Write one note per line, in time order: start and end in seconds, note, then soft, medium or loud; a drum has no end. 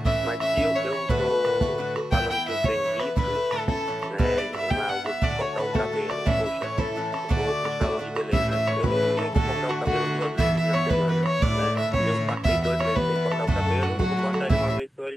0.05 0.24 A2 medium
0.05 0.24 E3 medium
0.05 0.24 C#4 medium
0.05 0.23 E4 medium
0.05 0.38 E5 medium
0.05 0.39 E5 medium
0.05 bodhran medium
0.24 0.40 E3 soft
0.24 0.41 C#4 soft
0.24 0.40 E4 soft
0.40 0.57 A2 medium
0.40 0.57 E3 medium
0.40 0.57 C#4 medium
0.40 0.56 E4 medium
0.40 0.76 E5 medium
0.40 0.77 E5 loud
0.40 bodhran medium
0.57 0.75 A2 medium
0.57 0.76 E3 medium
0.57 0.76 C#4 medium
0.57 0.75 E4 medium
0.57 bodhran medium
0.75 0.92 A2 medium
0.75 0.93 E3 medium
0.75 0.93 C#4 medium
0.75 0.92 E4 medium
0.75 1.06 C#5 medium
0.75 1.11 C#5 medium
0.93 1.09 E3 soft
0.93 1.10 C#4 soft
0.93 1.09 E4 medium
0.93 bodhran soft
1.09 1.27 A2 medium
1.09 1.28 D3 medium
1.09 1.28 A3 medium
1.09 1.27 F#4 loud
1.09 1.81 B4 medium
1.09 1.96 B4 loud
1.09 bodhran medium
1.28 1.43 D3 soft
1.28 1.45 A3 soft
1.28 1.44 F#4 medium
1.44 1.61 A2 medium
1.44 1.61 D3 medium
1.44 1.61 A3 medium
1.44 1.60 F#4 medium
1.44 bodhran medium
1.61 1.77 A2 medium
1.61 1.78 D3 medium
1.61 1.78 A3 medium
1.61 1.79 F#4 medium
1.61 bodhran medium
1.78 1.95 A2 medium
1.78 1.95 D3 medium
1.78 1.96 A3 medium
1.78 1.95 F#4 medium
1.78 1.94 F#5 medium
1.96 2.12 D3 soft
1.96 2.13 A3 medium
1.96 2.12 F#4 medium
1.96 bodhran medium
2.11 2.30 G2 medium
2.11 2.31 E3 medium
2.11 2.31 B3 loud
2.11 2.30 E4 loud
2.11 2.27 G5 medium
2.11 2.29 G5 loud
2.11 bodhran medium
2.29 2.47 E3 soft
2.29 2.48 B3 medium
2.29 2.47 E4 medium
2.29 2.45 G5 medium
2.29 2.45 G5 loud
2.47 2.64 G2 medium
2.47 2.64 E3 medium
2.47 2.64 B3 medium
2.47 2.63 E4 medium
2.47 2.64 E5 medium
2.47 2.67 E5 loud
2.64 2.82 G2 medium
2.64 2.83 E3 medium
2.64 2.83 B3 medium
2.64 2.82 E4 medium
2.64 3.00 C#5 medium
2.64 3.01 C#5 loud
2.64 bodhran medium
2.83 2.99 G2 medium
2.83 3.00 E3 medium
2.83 3.00 B3 medium
2.83 2.99 E4 medium
2.99 3.16 E3 soft
2.99 3.17 B3 soft
2.99 3.16 E4 medium
2.99 3.14 B4 medium
2.99 3.16 B4 medium
2.99 bodhran medium
3.15 3.34 A2 medium
3.15 3.35 D3 medium
3.15 3.34 A3 medium
3.15 3.33 E4 loud
3.15 3.51 B4 medium
3.15 3.54 B4 medium
3.15 bodhran medium
3.35 3.51 D3 soft
3.35 3.51 A3 medium
3.35 3.51 E4 medium
3.51 3.67 A2 medium
3.51 3.68 D3 medium
3.51 3.68 A3 medium
3.51 3.67 E4 medium
3.51 3.64 A4 medium
3.51 3.67 A4 medium
3.51 bodhran medium
3.66 3.86 E3 medium
3.66 3.86 C#4 medium
3.66 3.86 E4 medium
3.66 4.03 A4 medium
3.66 4.04 A4 medium
3.66 bodhran medium
3.70 3.85 A2 soft
3.87 4.03 A2 medium
3.87 4.03 E3 medium
3.87 4.02 C#4 medium
3.87 4.01 E4 medium
4.02 4.18 E3 soft
4.02 4.19 C#4 soft
4.02 4.18 E4 soft
4.02 bodhran medium
4.18 4.37 G2 medium
4.18 4.37 G3 medium
4.18 4.37 B3 medium
4.18 4.36 E4 medium
4.18 4.51 B4 medium
4.18 4.39 B4 loud
4.18 bodhran medium
4.37 4.52 G3 soft
4.37 4.53 B3 medium
4.37 4.53 E4 soft
4.37 4.54 D5 medium
4.53 4.70 G2 medium
4.53 4.70 G3 medium
4.53 4.69 B3 medium
4.53 4.68 E4 medium
4.53 4.69 E5 medium
4.53 4.72 E5 medium
4.53 bodhran medium
4.69 4.87 G2 soft
4.69 4.88 G3 medium
4.69 4.88 B3 medium
4.69 4.88 E4 medium
4.69 4.89 G5 medium
4.69 4.91 G5 medium
4.69 bodhran medium
4.88 5.05 G2 soft
4.88 5.05 G3 medium
4.88 5.04 B3 medium
4.88 5.03 E4 medium
4.88 5.23 F#5 medium
4.88 5.06 F#5 loud
5.04 5.21 G3 soft
5.04 5.22 B3 soft
5.04 5.22 E4 medium
5.04 5.25 E5 medium
5.04 bodhran medium
5.22 5.40 A2 medium
5.22 5.40 D3 medium
5.22 5.40 A3 medium
5.22 5.39 F#4 medium
5.22 5.41 D5 medium
5.22 5.43 D5 medium
5.22 bodhran medium
5.40 5.57 D3 soft
5.40 5.58 A3 soft
5.40 5.57 F#4 medium
5.40 5.61 C#5 medium
5.40 5.54 C#5 medium
5.53 5.57 A4 soft
5.57 5.74 A2 medium
5.57 5.74 D3 soft
5.57 5.73 A3 medium
5.57 5.72 F#4 medium
5.57 5.72 B4 medium
5.57 5.77 B4 medium
5.57 bodhran medium
5.73 5.91 A2 medium
5.73 5.92 D3 medium
5.73 5.92 A3 medium
5.73 5.92 F#4 medium
5.73 6.10 A4 medium
5.73 6.12 A4 medium
5.73 bodhran medium
5.92 6.09 A2 soft
5.92 6.09 D3 medium
5.92 6.09 A3 medium
5.92 6.07 F#4 medium
6.08 6.26 D3 medium
6.08 6.26 A3 soft
6.08 6.25 F#4 soft
6.08 6.24 D5 medium
6.08 6.28 D5 medium
6.08 bodhran medium
6.26 6.44 A2 medium
6.26 6.44 E3 medium
6.26 6.44 C#4 medium
6.26 6.43 E4 loud
6.26 6.43 E5 medium
6.26 6.44 E5 loud
6.26 bodhran medium
6.44 6.61 E3 soft
6.44 6.61 C#4 medium
6.44 6.61 E4 medium
6.44 6.61 E5 medium
6.44 6.65 E5 medium
6.61 6.78 A2 medium
6.61 6.77 E3 medium
6.61 6.77 C#4 medium
6.61 6.76 E4 medium
6.61 6.78 C#5 medium
6.61 6.81 C#5 medium
6.61 bodhran medium
6.78 6.95 A2 soft
6.78 6.96 E3 medium
6.78 6.96 C#4 medium
6.78 6.96 E4 medium
6.78 7.12 A4 medium
6.78 7.14 A4 medium
6.78 bodhran medium
6.96 7.12 A2 medium
6.96 7.13 E3 medium
6.96 7.12 C#4 medium
6.96 7.11 E4 medium
7.12 7.29 E3 soft
7.12 7.29 C#4 soft
7.12 7.29 E4 medium
7.12 7.30 A4 medium
7.12 7.33 A4 medium
7.12 bodhran medium
7.29 7.47 A2 medium
7.29 7.47 D3 medium
7.29 7.47 A3 medium
7.29 7.45 F#4 medium
7.29 7.96 D5 medium
7.29 8.00 D5 medium
7.29 bodhran medium
7.47 7.63 D3 soft
7.47 7.63 A3 soft
7.47 7.64 F#4 medium
7.63 7.80 A2 soft
7.63 7.81 D3 medium
7.63 7.80 A3 medium
7.63 7.80 F#4 medium
7.63 bodhran medium
7.81 7.97 A2 medium
7.81 7.98 D3 medium
7.81 7.99 A3 medium
7.81 7.99 F#4 medium
7.81 bodhran medium
7.99 8.15 A2 medium
7.99 8.16 D3 medium
7.99 8.15 A3 medium
7.99 8.14 F#4 medium
8.15 8.32 D3 soft
8.15 8.32 A3 medium
8.15 8.32 F#4 medium
8.15 bodhran medium
8.32 8.50 A2 medium
8.32 8.80 A2 medium
8.32 8.51 E3 medium
8.32 8.51 C#4 medium
8.32 8.50 E4 loud
8.32 8.49 E5 medium
8.32 8.50 E5 loud
8.32 bodhran medium
8.51 8.66 E3 soft
8.51 8.66 C#4 medium
8.51 8.67 E4 medium
8.51 8.68 E5 medium
8.51 8.69 E5 medium
8.66 8.83 A2 medium
8.66 8.83 E3 medium
8.66 8.82 C#4 medium
8.66 8.82 E4 medium
8.66 8.84 C#5 medium
8.66 bodhran medium
8.83 9.31 A2 medium
8.83 8.99 A2 soft
8.83 9.01 E3 medium
8.83 9.01 C#4 medium
8.83 9.02 E4 medium
8.83 9.20 B4 medium
8.83 9.19 B4 loud
8.83 bodhran medium
9.01 9.18 A2 medium
9.01 9.19 E3 medium
9.01 9.18 C#4 medium
9.01 9.17 E4 medium
9.17 9.35 E3 soft
9.17 9.35 C#4 soft
9.17 9.35 E4 medium
9.17 9.34 A4 loud
9.17 9.33 A4 medium
9.17 bodhran medium
9.34 9.53 A2 medium
9.34 9.83 D3 medium
9.34 9.54 D3 medium
9.34 9.53 A3 medium
9.34 9.52 F#4 medium
9.34 9.71 A4 medium
9.34 9.71 A4 loud
9.34 bodhran medium
9.53 9.69 D3 soft
9.53 9.69 A3 soft
9.53 9.70 F#4 medium
9.69 9.86 A2 medium
9.69 9.86 D3 medium
9.69 9.85 A3 medium
9.69 9.86 F#4 medium
9.69 9.85 F#4 medium
9.69 9.84 F#4 medium
9.69 bodhran medium
9.85 10.04 A2 medium
9.85 10.34 D3 loud
9.85 10.04 D3 medium
9.85 10.05 A3 medium
9.85 10.05 F#4 medium
9.85 10.23 F#4 loud
9.85 10.23 F#4 medium
9.85 bodhran medium
10.05 10.22 A2 medium
10.05 10.22 D3 medium
10.05 10.21 A3 medium
10.05 10.20 F#4 medium
10.21 10.39 D3 soft
10.21 10.39 A3 medium
10.21 10.38 F#4 medium
10.21 bodhran medium
10.38 10.57 G2 medium
10.38 10.86 E3 loud
10.38 10.57 E3 medium
10.38 10.57 B3 medium
10.38 10.56 E4 loud
10.38 10.55 E5 loud
10.38 10.56 E5 medium
10.38 bodhran medium
10.57 10.73 E3 soft
10.57 10.74 B3 medium
10.57 10.74 E4 soft
10.57 10.75 E5 loud
10.57 10.74 E5 medium
10.73 10.90 G2 medium
10.73 10.90 E3 medium
10.73 10.89 B3 medium
10.73 10.89 E4 medium
10.73 10.91 C#5 loud
10.73 10.91 C#5 medium
10.73 bodhran medium
10.90 11.06 G2 medium
10.90 11.37 E3 loud
10.90 11.07 E3 medium
10.90 11.08 B3 medium
10.90 11.08 E4 medium
10.90 11.08 B4 medium
10.90 11.08 B4 loud
10.90 bodhran medium
11.07 11.24 G2 soft
11.07 11.25 E3 medium
11.07 11.25 B3 medium
11.07 11.24 E4 medium
11.07 11.24 B4 medium
11.07 11.26 B4 medium
11.24 11.42 E3 soft
11.24 11.42 B3 soft
11.24 11.42 E4 medium
11.24 11.43 C#5 loud
11.24 11.43 C#5 medium
11.24 bodhran medium
11.42 11.89 A2 medium
11.42 11.60 A2 medium
11.42 11.60 D3 medium
11.42 11.60 A3 medium
11.42 11.59 E4 medium
11.42 11.77 D5 loud
11.42 11.78 D5 medium
11.42 bodhran medium
11.60 11.77 D3 soft
11.60 11.77 A3 soft
11.60 11.77 E4 medium
11.76 11.93 A2 medium
11.76 11.94 D3 medium
11.76 11.94 A3 medium
11.76 11.92 E4 medium
11.76 11.93 E5 medium
11.76 11.92 E5 loud
11.76 bodhran medium
11.93 12.41 A2 loud
11.93 12.10 A2 medium
11.93 12.11 E3 medium
11.93 12.12 C#4 medium
11.93 12.11 E4 medium
11.93 12.30 C#5 medium
11.93 bodhran medium
12.12 12.28 A2 medium
12.12 12.29 E3 medium
12.12 12.29 C#4 medium
12.12 12.27 E4 medium
12.29 12.46 E3 soft
12.29 12.46 C#4 medium
12.29 12.45 E4 medium
12.29 bodhran medium
12.37 bodhran medium
12.44 12.92 E2 medium
12.44 12.63 G2 medium
12.44 12.64 G3 medium
12.44 12.63 B3 medium
12.44 12.62 E4 medium
12.44 12.61 E5 loud
12.44 12.62 E5 medium
12.44 bodhran medium
12.63 12.79 G3 soft
12.63 12.79 B3 soft
12.63 12.80 E4 medium
12.63 12.82 E5 medium
12.63 12.80 E5 medium
12.79 12.96 G2 medium
12.79 12.95 G3 medium
12.79 12.94 B3 medium
12.79 12.94 E4 medium
12.79 12.97 C#5 loud
12.79 12.97 C#5 medium
12.79 bodhran medium
12.95 13.13 G2 medium
12.95 13.44 E3 medium
12.95 13.14 G3 medium
12.95 13.14 B3 medium
12.95 13.14 E4 medium
12.95 13.33 B4 medium
12.95 13.32 B4 medium
12.95 bodhran medium
13.14 13.31 G2 medium
13.14 13.31 G3 medium
13.14 13.30 B3 medium
13.14 13.29 E4 medium
13.30 13.47 G3 soft
13.30 13.48 B3 medium
13.30 13.47 E4 medium
13.30 13.48 A4 medium
13.30 13.46 A4 medium
13.30 bodhran medium
13.47 13.95 F#2 loud
13.47 13.66 A2 medium
13.47 13.66 D3 medium
13.47 13.66 A3 medium
13.47 13.65 F#4 medium
13.47 13.84 A4 medium
13.47 13.84 A4 loud
13.47 bodhran medium
13.66 13.81 D3 soft
13.66 13.82 A3 soft
13.66 13.82 F#4 medium
13.82 13.98 A2 medium
13.82 13.98 D3 medium
13.82 13.98 A3 medium
13.82 13.98 F#4 medium
13.82 13.97 F#4 medium
13.82 13.98 F#4 medium
13.82 bodhran medium
13.99 14.16 A2 medium
13.99 14.17 D3 medium
13.99 14.46 F#3 medium
13.99 14.17 A3 medium
13.99 14.17 F#4 medium
13.99 14.35 F#4 medium
13.99 bodhran medium
14.17 14.33 A2 medium
14.17 14.34 D3 medium
14.17 14.33 A3 medium
14.17 14.32 F#4 medium
14.33 14.50 D3 medium
14.33 14.50 A3 medium
14.33 14.50 F#4 medium
14.33 bodhran medium
14.50 14.68 A2 medium
14.50 14.80 A2 medium
14.50 14.68 E3 medium
14.50 14.68 C#4 medium
14.50 14.67 E4 medium
14.50 14.67 E5 loud
14.50 14.67 E5 medium
14.50 bodhran medium
14.68 14.80 E3 soft
14.68 14.80 C#4 medium
14.68 14.80 E4 medium
14.68 14.80 E5 medium
14.68 14.76 E5 medium